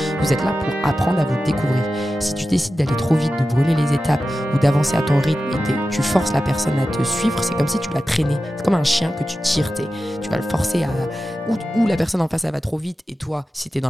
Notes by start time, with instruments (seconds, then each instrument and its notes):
Already playing: bassoon D#3, harp D#3 A#3 D#4, trombone G3, cor anglais D4, recorder A#4
0.16 trombone G3, harp C4 D#4, cor anglais C4, recorder D5, frame drum
0.24 recorder C5
0.40 cor anglais D#4
0.63 cor anglais G4
0.84 trombone G3, harp C4 D#4, cor anglais D#4, recorder D5, frame drum
0.89 recorder C5
1.19 recorder D5
1.29 cor anglais D4
1.49 bassoon G#2, harp G#2 G#3 C4 D#4, trombone G#3, cor anglais C4, recorder D#5, frame drum
2.20 frame drum
2.85 bassoon A#2, harp A#2 D4, cor anglais A#3, trombone A#3, recorder D5, frame drum
3.09 cor anglais D4
3.31 cor anglais F4
3.53 trombone A#3, cor anglais D4, recorder D5, frame drum
3.76 cor anglais A#3
3.98 cor anglais C4
4.18 harp C3 C4 D#4, bassoon C3, trombone G3, cor anglais A#3, recorder D#5, frame drum
4.65 cor anglais A#3
4.86 trombone G3, cor anglais D#4, recorder F5, frame drum
4.92 recorder D#5
5.09 cor anglais D4
5.31 cor anglais A#3
5.49 bassoon G#2, harp G#3 C4 D#4, trombone G#3, recorder C5, frame drum
5.54 harp G#2, cor anglais C4
5.77 cor anglais D#4
5.99 cor anglais F4
6.17 harp G#3 C4 D#4, trombone G#3, cor anglais D#4, recorder C5, frame drum
6.65 cor anglais C4
6.85 bassoon A#2, harp A#2 A#3 D4, trombone F3, cor anglais A#3, recorder A#4, frame drum
7.55 frame drum
8.20 bassoon A#2, harp A#2 A#3 D4, trombone F3, cor anglais D4, recorder C5, frame drum
8.44 recorder D#5
8.48 recorder D5
8.66 recorder D5
8.87 trombone F3, harp A#3 D4, cor anglais D4, recorder F5
9.33 recorder D5
9.52 bassoon G#2, harp G#2 G#3 C4 D#4, trombone G#3, cor anglais D#4, recorder C5, frame drum
9.99 recorder A#4
10.18 harp G#3 C4 D#4, recorder C5
10.22 trombone G#3, cor anglais D#4
10.86 bassoon A#2, harp A#2 D4 A#4, trombone F3, cor anglais D4, recorder C5, frame drum
10.92 recorder A#4
11.09 recorder D5
11.33 recorder D5
11.53 bassoon D3, harp D3 D4 A#4, trombone F3, cor anglais D4, recorder F5